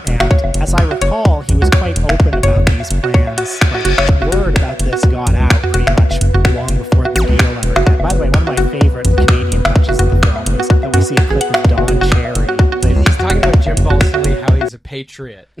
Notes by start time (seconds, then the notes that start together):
0.07 E1, closed hi-hat
0.20 F#1 F#4, finger snap, low woodblock
0.31 C#5, kick
0.44 F#1, low woodblock
0.54 F#1, closed hi-hat
0.67 F#1
0.78 finger snap, kick
0.91 F#4, low woodblock
1.01 F#1 C#5, closed hi-hat
1.25 kick
1.49 A1, closed hi-hat, mid tom
1.62 C#2 F#4
1.72 C#5, finger snap, kick
1.85 mid tom
1.96 E1, closed hi-hat
2.09 F#1, finger snap, low woodblock
2.20 kick
2.33 F#1 F#4, low woodblock
2.43 F#1 C#5, closed hi-hat, mid tom
2.56 F#1, mid tom
2.67 finger snap, kick
2.80 low woodblock
2.91 F#1, closed hi-hat
3.04 F#4
3.14 C#5, kick, reverse cymbal
3.27 low woodblock
3.38 F#4, closed hi-hat
3.61 finger snap, kick
3.75 F#4
3.85 F#1 F#4, closed hi-hat
3.98 F#1 C#5, finger snap, low woodblock
4.08 B3 B4, kick
4.22 F#1 F#4, low woodblock
4.32 F#1 F#4, closed hi-hat
4.45 F#1
4.56 finger snap, kick
4.69 low woodblock
4.79 F#1, closed hi-hat
4.93 F#4
5.03 F#4, kick
5.27 A1, closed hi-hat, mid tom
5.40 C#2
5.50 finger snap, kick
5.64 F#4, mid tom
5.74 E1 F#4, closed hi-hat
5.87 F#1, finger snap, low woodblock
5.98 kick
6.11 F#1, low woodblock
6.21 F#1, closed hi-hat, mid tom
6.34 F#1 F#4, mid tom
6.45 F#4, finger snap, kick
6.58 low woodblock
6.68 F#1, closed hi-hat
6.92 kick
7.05 F#4, low woodblock
7.16 A1 F#4, closed hi-hat, zap
7.29 C#2
7.39 finger snap, kick
7.63 E1, closed hi-hat
7.76 F#1 F#4, finger snap, low woodblock
7.87 F#4, kick
8.00 F#1, low woodblock
8.10 F#1, closed hi-hat
8.23 F#1
8.34 finger snap, kick
8.47 F#4, low woodblock
8.57 F#1 F#4, closed hi-hat
8.81 kick
9.05 A1, closed hi-hat, mid tom
9.18 C#2 F#4
9.28 F#4, finger snap, kick
9.41 mid tom
9.52 E1, closed hi-hat
9.65 F#1, finger snap, low woodblock
9.76 kick
9.89 F#1 F#4, low woodblock
9.99 F#1 F#4, closed hi-hat, mid tom
10.12 F#1, mid tom
10.23 finger snap, kick
10.36 low woodblock
10.46 F#1, closed hi-hat
10.60 F#4
10.70 F#4, kick
10.83 low woodblock
10.94 F#2 F#4, closed hi-hat
11.17 F#4, finger snap, kick
11.30 A1 G#4
11.41 F#5, closed hi-hat
11.54 F#4, finger snap, low woodblock
11.65 C#5, kick
11.78 F#1 F#4, low woodblock
11.88 F#1 F#4, closed hi-hat
12.01 F#1 F#4
12.12 finger snap, kick
12.25 low woodblock
12.35 F#1, closed hi-hat
12.49 F#4
12.59 F#4, kick
12.72 F#4
12.83 A1, closed hi-hat, mid tom
12.96 C#2
13.06 finger snap, kick
13.19 F#4, mid tom
13.30 E1 F#4, closed hi-hat
13.43 F#1 F#4, finger snap, low woodblock
13.54 kick
13.67 F#1, low woodblock
13.77 F#1, closed hi-hat, mid tom
13.90 F#1 F#4, mid tom
14.01 F#4, finger snap, kick
14.14 F#4, low woodblock
14.24 F#1, closed hi-hat
14.48 kick
14.61 F#4, low woodblock